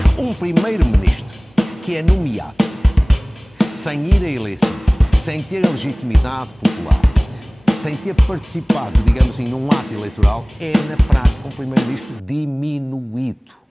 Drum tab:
HH |x-x-x-x-x-x-x-x-|x-x-x-x-x-x-x-x-|x-x-x-x-x-x-x-x-|x-x-x-x-x-x-x-x-|
SD |----o-------o---|----o-------o---|----o--o----o---|----o--o----o---|
BD |o-----ooo-------|o-----ooo-------|o-----ooo-------|o-----ooo-------|

HH |x-x-x-x-x-x-x-x-|x-x-x-x-x-x-x-x-|
SD |----o-------o---|----o--o----o---|
BD |o-----ooo-------|o-----ooo-------|